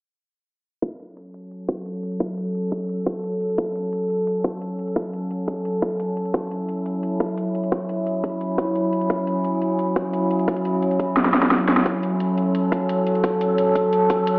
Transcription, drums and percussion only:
0.82 kick, closed hi-hat
1.00 closed hi-hat
1.17 closed hi-hat
1.34 closed hi-hat
1.51 closed hi-hat
1.69 kick, closed hi-hat
1.86 closed hi-hat
2.03 closed hi-hat
2.12 closed hi-hat
2.20 kick, closed hi-hat
2.38 closed hi-hat
2.55 closed hi-hat
2.72 kick, closed hi-hat
2.89 closed hi-hat
3.06 kick, closed hi-hat
3.24 closed hi-hat
3.41 closed hi-hat
3.50 closed hi-hat
3.58 kick, closed hi-hat
3.76 closed hi-hat
3.93 closed hi-hat
4.10 closed hi-hat
4.27 closed hi-hat
4.44 kick, closed hi-hat
4.62 closed hi-hat
4.79 closed hi-hat
4.87 closed hi-hat
4.96 kick, closed hi-hat
5.13 closed hi-hat
5.31 closed hi-hat
5.48 kick, closed hi-hat
5.65 closed hi-hat
5.82 kick, closed hi-hat
6.00 closed hi-hat
6.17 closed hi-hat
6.25 closed hi-hat
6.34 kick, closed hi-hat
6.51 closed hi-hat
6.69 closed hi-hat
6.86 closed hi-hat
7.03 closed hi-hat
7.20 kick, closed hi-hat
7.37 closed hi-hat
7.55 closed hi-hat
7.63 closed hi-hat
7.72 kick, closed hi-hat
7.89 closed hi-hat
8.06 closed hi-hat
8.24 kick, closed hi-hat
8.41 closed hi-hat
8.58 kick, closed hi-hat
8.75 closed hi-hat
8.93 closed hi-hat
9.01 closed hi-hat
9.10 kick, closed hi-hat
9.27 closed hi-hat
9.44 closed hi-hat
9.62 closed hi-hat
9.79 closed hi-hat
9.96 kick, closed hi-hat
10.13 closed hi-hat
10.31 closed hi-hat
10.39 closed hi-hat
10.48 kick, closed hi-hat
10.57 closed hi-hat
10.65 closed hi-hat
10.82 closed hi-hat
10.91 closed hi-hat
11.00 kick, closed hi-hat
11.17 snare, closed hi-hat
11.25 snare
11.34 kick, snare, closed hi-hat
11.43 snare
11.51 snare, closed hi-hat
11.69 snare, closed hi-hat
11.77 snare, closed hi-hat
11.86 kick, closed hi-hat
12.03 closed hi-hat
12.20 closed hi-hat
12.38 closed hi-hat
12.55 closed hi-hat
12.72 kick, closed hi-hat
12.89 closed hi-hat
13.07 closed hi-hat
13.15 closed hi-hat
13.24 kick, closed hi-hat
13.41 closed hi-hat
13.58 closed hi-hat
13.75 kick, closed hi-hat
13.93 closed hi-hat
14.10 kick, closed hi-hat
14.27 closed hi-hat

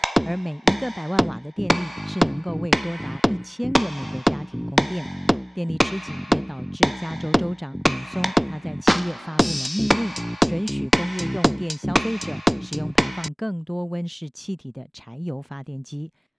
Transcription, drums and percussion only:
0.04 finger snap
0.16 kick
0.67 finger snap, kick
1.19 kick
1.70 finger snap, kick
2.21 kick
2.73 finger snap, kick
3.24 kick
3.75 finger snap, kick
4.27 kick
4.78 finger snap, kick
5.29 kick
5.80 finger snap, kick
6.32 kick
6.83 finger snap, kick
7.34 kick
7.85 finger snap, kick
8.24 finger snap
8.37 kick
8.88 kick, snare
9.39 kick, closed hi-hat, crash
9.65 closed hi-hat
9.90 finger snap, kick, closed hi-hat
10.16 closed hi-hat
10.42 kick, closed hi-hat
10.68 closed hi-hat
10.93 finger snap, kick, closed hi-hat
11.19 closed hi-hat
11.44 kick, closed hi-hat
11.70 closed hi-hat
11.96 finger snap, kick, closed hi-hat
12.21 closed hi-hat
12.47 kick, closed hi-hat
12.73 closed hi-hat
12.98 finger snap, kick, closed hi-hat
13.24 closed hi-hat

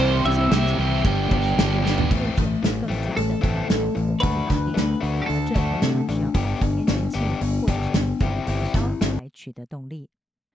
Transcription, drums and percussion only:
0.51 snare, crash
1.05 kick, crash
1.31 kick
1.58 snare, crash
1.86 snare
1.98 floor tom
2.11 kick, crash
2.38 kick, open hi-hat
2.64 snare, open hi-hat
2.91 open hi-hat
3.17 open hi-hat
3.44 kick, open hi-hat
3.70 snare, open hi-hat
3.97 open hi-hat
4.23 kick, open hi-hat
4.50 kick, snare, open hi-hat
4.77 snare, open hi-hat
5.03 open hi-hat
5.29 open hi-hat
5.55 kick, open hi-hat
5.82 snare, open hi-hat
6.09 open hi-hat
6.34 kick, open hi-hat
6.61 kick, open hi-hat
6.88 snare, open hi-hat
7.14 open hi-hat
7.41 open hi-hat
7.68 kick, open hi-hat
7.94 snare, open hi-hat
8.20 kick, open hi-hat
8.47 open hi-hat
8.74 kick, snare, open hi-hat
9.01 snare, open hi-hat

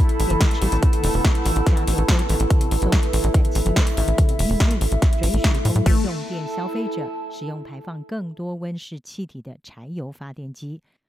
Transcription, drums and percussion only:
0.09 closed hi-hat
0.20 open hi-hat
0.30 closed hi-hat
0.41 kick, snare, closed hi-hat
0.51 closed hi-hat
0.62 open hi-hat
0.72 closed hi-hat
0.83 kick, closed hi-hat
0.93 closed hi-hat
1.04 open hi-hat
1.14 open hi-hat
1.25 kick, snare, closed hi-hat
1.35 closed hi-hat
1.46 open hi-hat
1.56 closed hi-hat
1.67 kick, snare, closed hi-hat
1.77 closed hi-hat
1.88 open hi-hat
1.98 closed hi-hat
2.08 kick, snare, closed hi-hat
2.19 closed hi-hat
2.29 open hi-hat
2.40 closed hi-hat
2.50 kick, closed hi-hat
2.61 closed hi-hat
2.71 open hi-hat
2.82 closed hi-hat
2.92 kick, snare, closed hi-hat
3.03 closed hi-hat
3.13 open hi-hat
3.24 closed hi-hat
3.34 kick, closed hi-hat
3.45 closed hi-hat
3.55 open hi-hat
3.66 closed hi-hat
3.76 kick, snare, closed hi-hat
3.87 closed hi-hat
3.97 open hi-hat
4.08 closed hi-hat
4.18 kick, closed hi-hat
4.29 closed hi-hat
4.39 open hi-hat
4.50 open hi-hat
4.60 kick, snare, closed hi-hat
4.71 closed hi-hat
4.81 open hi-hat
4.92 closed hi-hat
5.02 kick, snare, closed hi-hat
5.13 closed hi-hat
5.23 open hi-hat
5.34 closed hi-hat
5.44 kick, snare, closed hi-hat
5.55 closed hi-hat
5.65 open hi-hat
5.76 closed hi-hat
5.86 kick, crash

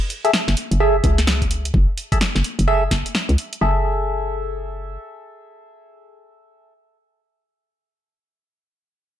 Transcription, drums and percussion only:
0.10 open hi-hat
0.25 closed hi-hat
0.33 snare
0.48 snare, closed hi-hat
0.57 open hi-hat
0.72 closed hi-hat
1.04 kick, open hi-hat
1.18 snare, closed hi-hat
1.27 snare
1.42 kick, closed hi-hat
1.51 open hi-hat
1.65 closed hi-hat
1.74 kick
1.98 open hi-hat
2.12 kick, closed hi-hat
2.21 snare, open hi-hat
2.36 snare, closed hi-hat
2.44 open hi-hat
2.59 closed hi-hat
2.91 kick, snare, open hi-hat
3.06 closed hi-hat
3.15 snare
3.29 closed hi-hat
3.38 open hi-hat
3.53 closed hi-hat

